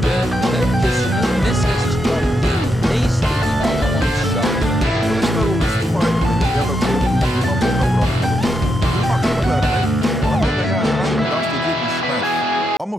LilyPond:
<<
  \new Staff \with { instrumentName = "Lead electric guitar" } { \time 4/4 \key e \mixolydian \tempo 4 = 150 \tuplet 3/2 { r4 g''8 c''8 b'8 g''8 c''8 b'8 g''8 c''8 b'8 gis'8~ } | gis'2~ gis'8 r4. | c'''8 a''8 e''8 d''8 c''8 a'8 e'8 d'8 | e'2 r4 c'''8 a''8 |
g''8 c'''8 a''8 g''8 c'''8 a''8 g''8 gis''8 | r8 g''8 c'''4. g''8 e''8 fis''8~ | fis''8 r4 a''8 d''8 e''8 a'8 r8 | <e' e''>8 <e' e''>4. <b' b''>8 <gis' gis''>4. | }
  \new Staff \with { instrumentName = "Distorted electric guitar" } { \clef bass \time 4/4 \key e \mixolydian <b, fis b>8 <b, fis>8 <b, fis>8 <b, fis>8 <b, fis b>8 <b, fis>8 <b, fis>8 <b, fis>8 | <e, b, e>8 <e, b,>8 <e, b,>8 <e, b,>8 <e, b, e>8 <e, b,>8 <e, b,>8 <e, b,>8 | <d a d'>8 <d a>8 <d a>8 <d a>8 <d a d'>8 <d a>8 <d a>8 <d a>8 | <a, e a>8 <a, e>8 <a, e>8 <a, e>8 <a, e a>8 <a, e>8 <a, e>8 <a, e>8 |
<b, fis b>8 <b, fis>8 <b, fis>8 <b, fis>8 <b, fis b>8 <b, fis>8 <b, fis>8 <b, fis>8 | <e, b, e>8 <e, b,>8 <e, b,>8 <e, b,>8 <e, b, e>8 <e, b,>8 <e, b,>8 <e, b,>8 | <d a d'>8 <d a>8 <d a>8 <d a>8 <d a d'>8 <d a>8 <d a>8 <d a>8 | <e, b, e>8 <e, b, e>8 <e, b, e>8 <e, b, e>8 <e, b, e>8 <e, b, e>8 <e, b, e>8 <e, b, e>8 | }
  \new Staff \with { instrumentName = "Picked electric bass" } { \clef bass \time 4/4 \key e \mixolydian b,,8 b,,8 b,,4 b,8 e,8 b,,8 b,,8 | e,,8 e,,8 e,,4 e,8 a,,8 e,,8 e,8 | d,8 d,8 d,4 d8 fis,8 d,8 d,8 | a,,8 a,,8 a,,4 a,8 d,8 a,,8 a,,8 |
b,,8 b,,8 b,,4 b,8 e,8 b,,8 b,,8 | e,,8 e,,8 e,,4 e,8 a,,8 e,,8 cis,8 | d,8 d,8 d,4 d8 fis,8 d,8 d,8 | r1 | }
  \new DrumStaff \with { instrumentName = "Drums" } \drummode { \time 4/4 <hho bd>8 hho8 <hho sn>8 <hho bd>8 <hho bd>8 hho8 <hho sn>8 <hho bd>8 | <hho bd>8 hho8 <hho sn>8 <hho bd>8 <hho bd>8 hho8 <hho sn>8 <hho bd>8 | <hho bd>8 hho8 <hho sn>8 <hho bd>8 <hho bd>8 hho8 <hho sn>8 <hho bd>8 | <cymc bd>8 hho8 <hho sn>8 <hho bd>8 <hho bd>8 hho8 <hho sn>8 <hho bd>8 |
<hho bd>8 hho8 <hho sn>8 <hho bd>8 <hho bd>8 hho8 <hho sn>8 <hho bd>8 | <hho bd>8 hho8 <hho sn>8 <hho bd>8 <hho bd>8 hho8 <hho sn>8 <hho bd>8 | <hho bd>8 hho8 <hho sn>8 <hho bd>8 <bd sn>4 sn8 sn8 | r4 r4 r4 r4 | }
>>